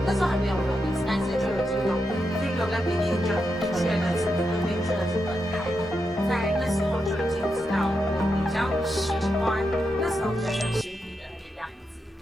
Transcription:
Already playing: C2 C3 G3 C4 D#4 G4 A#4 D#5
0.07 G3 A#4
0.20 G4
0.33 D#5
0.57 G4 C5
0.70 A#4
0.83 D#4 G4
0.96 D#5
1.08 G3
1.21 C5
1.33 C4 C5
1.47 G5
1.59 C4 D#5
1.85 G3 G4
1.96 A#4
2.10 F2 F3 A3 F5
2.35 D#5
2.47 C5
2.60 A4
2.73 F5
2.85 F4 A4
2.99 D#5
3.10 A3 C5
3.24 A4
3.37 C5 F5
3.62 A3 D#5
3.75 C5
3.88 A4
4.02 F5
4.13 A4
4.27 D#5
4.38 F4 C5
4.52 A4
4.63 A3 F5
4.89 C5 D#5
5.02 C5
5.14 A3 A4
5.27 F5
5.53 D#5
5.66 A4 C5
5.79 A4
5.91 F4 F5
6.17 D#2 D#3 G3 D#5
6.29 A#4
6.42 G4 D#5
6.55 G5
6.67 G3
6.80 D#5
6.93 A#4
7.06 G4
7.19 A#4 G5
7.38 G4
7.43 G4 D#5
7.57 A#4
7.69 G3 G4
7.81 G5
7.95 D#5
8.07 D#5
8.20 G3 A#4
8.32 G4
8.46 G5
8.71 A#4 D#5
8.84 A#4
8.96 G4
9.10 G5
9.22 G3
9.34 D#5
9.47 G4
9.60 A#4
9.72 A#4 D#5
9.99 G4
10.11 G5
10.23 A#1 A#2 A3 F5
10.48 D5
10.60 D5
10.74 A4

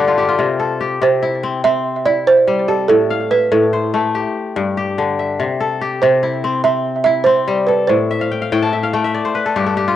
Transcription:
Already playing: G2 D3 A3 G4 A4 B4 C5
0.08 F4
0.18 G4
0.29 F4
0.39 C3
0.60 A4
0.81 G4
1.02 C3 C5
1.22 E4
1.43 C4
1.64 C4 E5
2.06 E4 D5
2.27 C5
2.47 G3
2.68 G4 A4
2.88 A2 A4
3.10 F5
3.31 B4 E5
3.52 A2 A4
3.73 C5
3.94 A3
4.15 G4
4.56 G2
4.77 G4
4.98 D3
5.19 E5
5.40 C3
5.60 A4
5.81 G4
6.02 C3 C5
6.23 E4
6.44 C4
6.64 C4 E5
7.04 E4 E5
7.24 C4 C5
7.48 G3
7.67 A4 B4
7.87 A2 C5
8.11 E5
8.21 F5
8.32 G5
8.42 F5
8.52 A2 G5
8.62 A5
8.73 E5
8.83 F5
8.93 A3 G5
9.04 E5
9.14 D5
9.25 C5
9.35 B4
9.46 A4
9.56 G2 G4
9.66 A4
9.77 G4
9.88 F4

